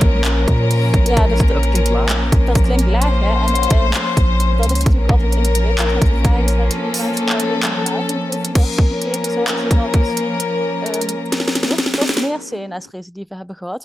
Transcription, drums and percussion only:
0.01 kick, closed hi-hat
0.25 clap, closed hi-hat
0.48 kick, closed hi-hat
0.71 closed hi-hat
0.94 kick, closed hi-hat
1.06 closed hi-hat
1.17 kick, closed hi-hat
1.40 kick
1.63 closed hi-hat
1.75 closed hi-hat
1.86 closed hi-hat
2.09 clap, closed hi-hat
2.32 kick, closed hi-hat
2.55 kick, closed hi-hat
2.79 closed hi-hat
3.02 closed hi-hat
3.48 closed hi-hat
3.55 closed hi-hat
3.63 closed hi-hat
3.70 kick, closed hi-hat
3.94 clap, closed hi-hat
4.17 kick, closed hi-hat
4.40 closed hi-hat
4.63 closed hi-hat
4.69 closed hi-hat
4.75 closed hi-hat
4.81 closed hi-hat
4.86 kick, closed hi-hat
5.09 kick
5.32 closed hi-hat
5.45 closed hi-hat
5.55 closed hi-hat
5.79 clap, closed hi-hat
6.02 kick, closed hi-hat
6.25 kick, closed hi-hat
6.48 closed hi-hat
6.71 closed hi-hat
6.94 open hi-hat
7.17 closed hi-hat
7.29 clap
7.40 closed hi-hat
7.63 clap, closed hi-hat
7.86 closed hi-hat
8.09 closed hi-hat
8.32 closed hi-hat
8.45 closed hi-hat
8.55 kick, closed hi-hat, crash
8.78 kick
9.02 closed hi-hat
9.14 closed hi-hat
9.24 closed hi-hat
9.48 clap, closed hi-hat
9.71 kick, closed hi-hat
9.94 kick, closed hi-hat
10.17 closed hi-hat
10.40 closed hi-hat
10.86 closed hi-hat
10.94 closed hi-hat
11.01 closed hi-hat
11.09 closed hi-hat
11.32 snare, closed hi-hat
11.40 snare
11.48 snare
11.55 snare, closed hi-hat
11.63 snare
11.71 snare
11.78 snare, closed hi-hat
11.86 snare
11.94 snare
12.01 snare, closed hi-hat
12.08 snare, closed hi-hat
12.14 snare, closed hi-hat
12.19 closed hi-hat

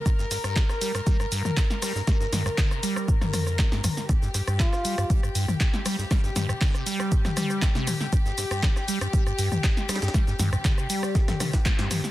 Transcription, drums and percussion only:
0.06 kick, cross-stick, closed hi-hat, shaker
0.19 snare, shaker
0.31 cross-stick, snare, closed hi-hat, open hi-hat, shaker
0.44 cross-stick, closed hi-hat, shaker
0.56 kick, snare, clap, closed hi-hat, shaker
0.69 cross-stick, snare, shaker
0.81 closed hi-hat, open hi-hat, shaker
0.95 cross-stick, closed hi-hat, shaker
1.07 kick, closed hi-hat, shaker
1.20 cross-stick, shaker
1.32 closed hi-hat, open hi-hat, shaker
1.45 cross-stick, mid tom, shaker
1.57 kick, snare, clap, closed hi-hat, shaker
1.70 snare, shaker
1.82 cross-stick, open hi-hat, shaker
1.95 snare, shaker
2.07 kick, cross-stick, snare, closed hi-hat, shaker
2.21 snare, shaker
2.33 cross-stick, snare, closed hi-hat, open hi-hat, mid tom, shaker
2.46 cross-stick, shaker
2.58 kick, snare, clap, closed hi-hat, shaker
2.71 cross-stick, shaker
2.83 closed hi-hat, open hi-hat, shaker
2.96 cross-stick, shaker
3.08 kick, shaker
3.22 cross-stick, snare, mid tom, shaker
3.33 cross-stick, closed hi-hat, open hi-hat, mid tom, shaker
3.47 cross-stick, shaker
3.59 kick, snare, clap, closed hi-hat, shaker
3.72 snare, shaker
3.84 cross-stick, closed hi-hat, open hi-hat, mid tom, shaker
3.97 snare, shaker
4.09 kick, cross-stick, closed hi-hat, shaker
4.22 snare, shaker
4.34 cross-stick, snare, closed hi-hat, open hi-hat, shaker
4.47 cross-stick, closed hi-hat, shaker
4.60 kick, snare, clap, closed hi-hat, shaker
4.73 cross-stick, snare, shaker
4.85 closed hi-hat, open hi-hat, shaker
4.98 cross-stick, closed hi-hat, shaker
5.10 kick, closed hi-hat, shaker
5.23 cross-stick, shaker
5.35 closed hi-hat, open hi-hat, shaker
5.48 cross-stick, mid tom, shaker
5.60 kick, snare, clap, closed hi-hat, shaker
5.74 snare, shaker
5.85 cross-stick, open hi-hat, shaker
5.99 snare, shaker
6.11 kick, cross-stick, snare, closed hi-hat, shaker
6.24 snare, shaker
6.36 cross-stick, snare, closed hi-hat, open hi-hat, mid tom, shaker
6.49 cross-stick, shaker
6.61 kick, snare, clap, closed hi-hat, shaker
6.74 cross-stick, shaker
6.86 closed hi-hat, open hi-hat, shaker
7.00 cross-stick, shaker
7.12 kick, closed hi-hat, shaker
7.25 cross-stick, snare, mid tom, shaker
7.37 cross-stick, closed hi-hat, open hi-hat, mid tom, shaker
7.50 cross-stick, shaker
7.62 kick, snare, clap, closed hi-hat, shaker
7.75 snare, shaker
7.87 cross-stick, closed hi-hat, open hi-hat, mid tom, shaker
8.00 snare, shaker
8.12 kick, cross-stick, closed hi-hat, shaker
8.26 snare, shaker
8.38 cross-stick, snare, closed hi-hat, open hi-hat, shaker
8.51 cross-stick, closed hi-hat, shaker
8.63 kick, snare, clap, closed hi-hat, shaker
8.76 cross-stick, snare, shaker
8.88 closed hi-hat, open hi-hat, shaker
9.01 cross-stick, closed hi-hat, shaker
9.13 kick, closed hi-hat, shaker
9.27 cross-stick, shaker
9.39 closed hi-hat, open hi-hat, shaker
9.52 cross-stick, mid tom, shaker
9.64 kick, snare, clap, closed hi-hat, shaker
9.77 snare, shaker
9.89 cross-stick, snare, closed hi-hat, open hi-hat, shaker
9.96 snare, closed hi-hat
10.02 snare, closed hi-hat, shaker
10.08 snare, closed hi-hat
10.14 kick, cross-stick, snare, closed hi-hat, shaker
10.27 snare, shaker
10.39 cross-stick, snare, closed hi-hat, open hi-hat, mid tom, shaker
10.53 cross-stick, shaker
10.65 kick, snare, clap, closed hi-hat, shaker
10.78 cross-stick, shaker
10.90 closed hi-hat, open hi-hat, shaker
11.03 cross-stick, shaker
11.15 kick, snare, closed hi-hat, shaker
11.28 cross-stick, snare, closed hi-hat, mid tom, shaker
11.40 cross-stick, snare, closed hi-hat, open hi-hat, mid tom, shaker
11.53 kick, cross-stick, snare, closed hi-hat, shaker
11.66 kick, snare, clap, closed hi-hat, shaker
11.79 snare, closed hi-hat, shaker
11.91 cross-stick, closed hi-hat, open hi-hat, mid tom, shaker
12.04 snare, shaker

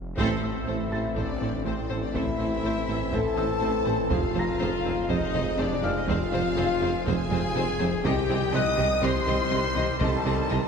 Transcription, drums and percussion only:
0.18 taiko
1.17 taiko
2.15 taiko
3.13 taiko
4.11 taiko
5.09 taiko
6.08 taiko
7.06 taiko
8.05 taiko
9.03 taiko
10.01 taiko

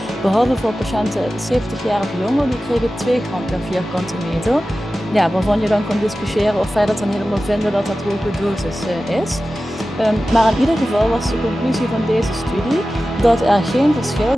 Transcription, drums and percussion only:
0.09 snare, ride
0.33 ride
0.45 kick
0.57 kick, ride
0.82 kick, ride
1.06 snare, ride
1.30 ride
1.54 kick, ride
1.79 ride
2.03 snare, ride
2.28 ride
2.40 kick
2.52 kick, ride
2.76 kick, ride
3.00 snare, ride
3.25 ride
3.49 kick, ride
3.73 ride
3.97 snare, ride
4.21 ride
4.33 kick
4.45 kick, ride
4.70 kick, ride
4.94 snare, ride
5.19 ride
5.42 kick, ride
5.67 ride
5.91 snare, ride
6.16 ride
6.27 kick
6.39 kick, ride
6.64 kick, ride
6.88 snare, ride
7.12 ride
7.37 kick, ride
7.61 ride
7.85 snare, ride
8.10 ride
8.22 kick
8.34 kick, ride
8.58 kick, ride
8.82 snare, ride
9.07 ride
9.31 kick, ride
9.56 ride
9.80 snare, ride
10.05 ride
10.16 kick
10.28 kick, crash
10.53 kick
10.65 kick
10.76 snare, crash
11.01 kick
11.25 kick, crash
11.74 snare, crash
12.22 kick, crash
12.47 kick
12.59 kick
12.71 snare, crash
12.95 kick
13.19 kick, crash
13.68 snare, crash
14.16 kick, crash

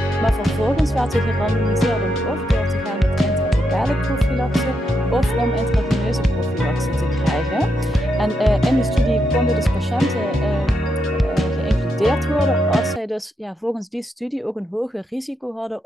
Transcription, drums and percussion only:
0.12 closed hi-hat
0.29 kick
0.45 snare, clap, closed hi-hat
0.78 kick, closed hi-hat
0.97 closed hi-hat
1.12 closed hi-hat
1.49 closed hi-hat
1.81 snare, clap, closed hi-hat
2.16 closed hi-hat
2.50 kick, closed hi-hat
2.85 closed hi-hat
3.02 kick
3.18 snare, clap, closed hi-hat
3.52 kick, closed hi-hat
3.71 closed hi-hat
3.85 closed hi-hat
4.04 closed hi-hat
4.21 kick, closed hi-hat
4.54 snare, clap, closed hi-hat
4.88 closed hi-hat
5.23 kick, closed hi-hat
5.57 closed hi-hat
5.74 kick, snare
5.91 snare, clap, closed hi-hat
6.24 kick, closed hi-hat
6.42 closed hi-hat
6.57 closed hi-hat
6.76 closed hi-hat
6.93 closed hi-hat
7.26 snare, clap, closed hi-hat
7.60 closed hi-hat
7.95 kick, closed hi-hat
8.30 closed hi-hat
8.47 kick
8.63 snare, clap, closed hi-hat
8.96 kick, closed hi-hat
9.30 closed hi-hat
9.49 closed hi-hat
9.66 kick, clap, closed hi-hat
10.00 snare, clap, closed hi-hat
10.34 closed hi-hat
10.69 kick, closed hi-hat
11.04 closed hi-hat
11.20 kick
11.37 snare, clap, closed hi-hat
11.71 kick, closed hi-hat
11.90 closed hi-hat
12.04 closed hi-hat
12.41 closed hi-hat
12.73 snare, clap, closed hi-hat

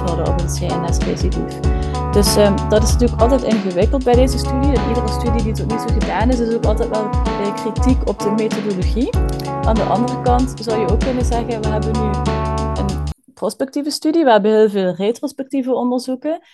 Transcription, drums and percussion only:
0.08 closed hi-hat
0.26 kick, closed hi-hat
0.39 closed hi-hat
0.57 closed hi-hat
0.70 closed hi-hat
0.88 kick, closed hi-hat
1.01 snare, closed hi-hat
1.20 kick, closed hi-hat
1.32 closed hi-hat
1.51 closed hi-hat
1.64 kick, closed hi-hat
1.83 closed hi-hat
1.95 closed hi-hat
2.13 kick, closed hi-hat
2.26 snare, closed hi-hat
2.45 closed hi-hat
2.58 closed hi-hat
2.76 kick, closed hi-hat
2.89 kick, closed hi-hat
3.07 closed hi-hat
3.19 kick, closed hi-hat
3.38 closed hi-hat
3.51 snare, closed hi-hat
3.70 closed hi-hat
3.82 kick, closed hi-hat
4.01 closed hi-hat
4.14 kick, closed hi-hat
4.33 closed hi-hat
4.45 closed hi-hat
4.63 kick, closed hi-hat
4.76 snare, closed hi-hat
4.95 closed hi-hat
5.08 closed hi-hat
5.26 kick, closed hi-hat
5.39 closed hi-hat
5.57 closed hi-hat
5.70 closed hi-hat
5.88 kick, closed hi-hat
6.01 snare, closed hi-hat
6.20 kick, closed hi-hat
6.32 closed hi-hat
6.51 closed hi-hat
6.63 kick, closed hi-hat
6.82 closed hi-hat
6.95 closed hi-hat
7.13 kick, closed hi-hat
7.25 snare, closed hi-hat
7.45 closed hi-hat
7.58 closed hi-hat
7.76 kick, closed hi-hat
7.89 kick, closed hi-hat
8.07 closed hi-hat
8.20 closed hi-hat
8.38 closed hi-hat
8.51 snare, closed hi-hat
8.70 closed hi-hat
8.82 kick, closed hi-hat
9.01 closed hi-hat
9.13 kick, closed hi-hat
9.32 closed hi-hat
9.45 closed hi-hat
9.63 kick, closed hi-hat
9.76 snare, closed hi-hat
9.95 closed hi-hat
10.08 closed hi-hat
10.26 kick, closed hi-hat
10.39 closed hi-hat
10.57 closed hi-hat
10.70 closed hi-hat
10.88 kick, closed hi-hat
11.01 snare, closed hi-hat
11.20 kick, closed hi-hat
11.32 closed hi-hat
11.51 closed hi-hat
11.64 closed hi-hat
11.82 closed hi-hat
11.95 closed hi-hat
12.14 closed hi-hat
12.26 snare, closed hi-hat
12.45 closed hi-hat
12.58 closed hi-hat
12.76 closed hi-hat
12.89 closed hi-hat
13.07 closed hi-hat

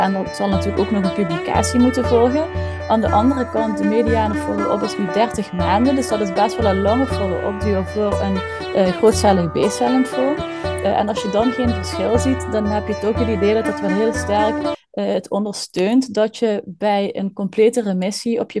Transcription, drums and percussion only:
0.00 tabla te
0.14 tabla te
0.27 tabla ke
0.39 tabla te
0.53 tabla na, tabla ge
1.03 tabla na
1.54 tabla na, tabla ge
1.79 tabla ge
2.04 tabla na, tabla ge
2.55 tabla tin, tabla ge
3.06 tabla na, tabla ge
3.56 tabla na
4.07 tabla tin, tabla ge
4.57 tabla na
4.83 tabla na
5.08 tabla na
5.34 tabla ke
5.59 tabla na, tabla ge
6.09 tabla na
6.60 tabla na, tabla ge
6.85 tabla ge
7.10 tabla na, tabla ge
7.61 tabla tin, tabla ge
8.12 tabla na, tabla ge
8.62 tabla te
8.75 tabla te
8.87 tabla ke
9.01 tabla te
9.13 tabla tin, tabla ge
9.38 tabla na
9.63 tabla na
9.89 tabla na
10.13 tabla na
10.39 tabla ke
10.64 tabla na, tabla ge
11.15 tabla te
11.28 tabla te
11.39 tabla ke
11.52 tabla te
11.64 tabla tin, tabla ge
12.15 tabla na, tabla ge
12.66 tabla tin, tabla ge
13.15 tabla na, tabla ge
13.65 tabla na
14.15 tabla tin, tabla ge
14.40 tabla na
14.65 tabla na

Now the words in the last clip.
En dat zal natuurlijk ook nog een publicatie moeten volgen. Aan de andere kant, de mediane follow-up is nu 30 maanden. Dus dat is best wel een lange follow-up duur voor een uh, grootcellig B-cel-lymfoom. Uh, en als je dan geen verschil ziet, dan heb je toch het idee dat dat wel heel sterk uh, het ondersteunt dat je bij een complete remissie op je